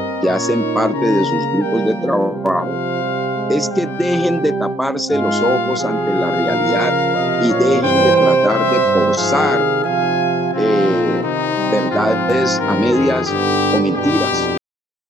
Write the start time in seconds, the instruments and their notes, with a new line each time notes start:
Already playing: euphonium C4, flugelhorn A#4, trumpet D#5
0.25 bass trombone A#2, euphonium C#4, flugelhorn A#4, trumpet C#5
0.59 euphonium D#4
0.93 bass trombone C#3, euphonium C#4, flugelhorn A#4, trumpet A#5
1.28 euphonium A#3
1.61 bass trombone G3, euphonium A#3, trumpet G5
1.97 bass trombone F3
2.31 bass trombone C3, euphonium G3, flugelhorn C5, trumpet F5
2.67 euphonium F3
3.02 euphonium G3
3.36 euphonium G#3
3.71 bass trombone C3, euphonium G3, flugelhorn G4, trumpet G5
4.06 euphonium F3
4.41 euphonium G3
4.75 euphonium C4
5.11 bass trombone G#2, euphonium G#3, flugelhorn F4, trumpet F5
5.45 bass trombone A#2, euphonium G3
5.78 bass trombone C3, euphonium F3, flugelhorn G#4, trumpet F5
6.15 bass trombone C3
6.47 bass trombone A#2, flugelhorn A#4
6.82 bass trombone C#3
7.15 bass trombone C3, flugelhorn D#5
7.49 bass trombone A#2, flugelhorn C#5
7.82 bass trombone G2, euphonium E3, flugelhorn C5, trumpet G5
8.16 bass trombone C3, trumpet G5
8.49 bass trombone C3, euphonium G3, flugelhorn C5, trumpet E5
8.83 bass trombone G2, euphonium G3
9.17 bass trombone G#2, euphonium F3, flugelhorn G#4, trumpet F5
9.51 bass trombone C3, euphonium D#3
9.84 bass trombone C3, euphonium F3, flugelhorn F5, trumpet G#5
10.53 bass trombone C3, euphonium F3, trumpet C4, flugelhorn F4
10.89 bass trombone A#2, flugelhorn D#4
11.22 bass trombone C3, euphonium D#3, flugelhorn C4, trumpet D#4
11.57 euphonium G3
11.91 bass trombone G#2, euphonium F3, trumpet F4
11.99 trumpet G4
12.05 trumpet F4
12.26 bass trombone G#2
12.59 bass trombone G2, euphonium D#3, trumpet A#4
12.93 bass trombone F2, trumpet G#4
13.27 bass trombone G2, euphonium D3, flugelhorn B3, trumpet G4
13.95 bass trombone G2, euphonium B2, flugelhorn D4, trumpet G4
14.30 bass trombone F2, flugelhorn D4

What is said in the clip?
que hacen parte de sus grupos de trabajo es que dejen de taparse los ojos ante la realidad y dejen de tratar de forzar eh, verdades a medias o mentiras